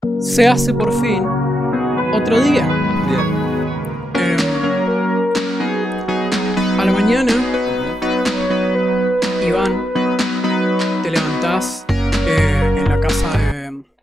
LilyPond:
<<
  \new Staff \with { instrumentName = "Horn section" } { \time 4/4 \key fis \major \tempo 4 = 124 ais'8 r16 cis''16 r8 ais'8. r16 cis''16 r4 r16 | b'8 r16 cis''16 r8 b'8. r16 cis''16 r4 r16 | r1 | r1 |
r1 | r1 | r1 | }
  \new Staff \with { instrumentName = "Soft synth lead" } { \time 4/4 \key fis \major r1 | r1 | r4 cis''4 ais'4. gis'8 | fis'4 r2. |
r4 cis''4 b'4. ais'8 | b'4 r2. | r4 cis''4 ais'4. gis'8 | }
  \new Staff \with { instrumentName = "Analog polysynth" } { \time 4/4 \key fis \major <fis ais cis' ais'>2.~ <fis ais cis' ais'>8 <fis b dis' gis'>8~ | <fis b dis' gis'>2.~ <fis b dis' gis'>8 r8 | r8 <fis ais cis' ais'>8 <fis ais cis' ais'>8 <fis ais cis' ais'>4 r8 <fis ais cis' ais'>8 <fis b dis' gis'>8~ | <fis b dis' gis'>8 <fis b dis' gis'>8 <fis b dis' gis'>8 <fis b dis' b'>4 r8 <fis b dis' gis'>8 <fis b dis' b'>8~ |
<fis b dis' b'>8 <fis b dis' b'>8 <fis b dis' b'>8 <fis b dis' b'>4 r8 <fis b dis' b'>4 | r8 <fis b dis' b'>8 <fis b dis' b'>8 <fis b dis' b'>4 r8 <fis b dis' b'>4 | r8 <fis ais cis' ais'>8 <fis ais cis' ais'>8 <fis ais cis' ais'>4 r8 <fis ais cis' ais'>8 <fis b dis' gis'>8 | }
  \new Staff \with { instrumentName = "Analog synth pad" } { \time 4/4 \key fis \major << { <cis ais ais'>2.~ <cis ais ais'>8 <dis gis b'>8~ | <dis gis b'>2.~ <dis gis b'>8 r8 | r1 | r1 |
r1 | r1 | r1 | } \\ { fis'1~ | fis'1 | r1 | r1 |
r1 | r1 | r1 | } >> }
  \new Staff \with { instrumentName = "FM bass" } { \clef bass \time 4/4 \key fis \major r1 | r1 | r1 | r1 |
r1 | r1 | r8 fis,,4 fis,,4 fis,,4 gis,,8 | }
  \new DrumStaff \with { instrumentName = "Drums" } \drummode { \time 4/4 r4 r4 r4 r4 | r4 r4 r4 r4 | r4 <hc sn>4 r4 <hc sn>4 | r4 <hc sn>4 r4 <hc sn>4 |
r4 <hc sn>4 r4 <hc sn>4 | r4 <hc sn>4 r16 hc8. <hc sn>4 | r4 <hc sn>4 r4 <hc sn>4 | }
>>